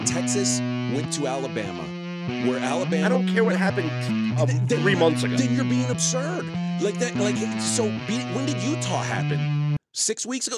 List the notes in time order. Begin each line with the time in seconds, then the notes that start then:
0.03 B2
1.05 E3
1.66 F3
2.28 B2
2.89 F#3
3.70 B2
4.09 A2
4.32 B2
4.71 D3
4.93 B2
5.94 E3
6.54 F3
7.16 B2
7.37 A2
7.98 B2
9.20 D3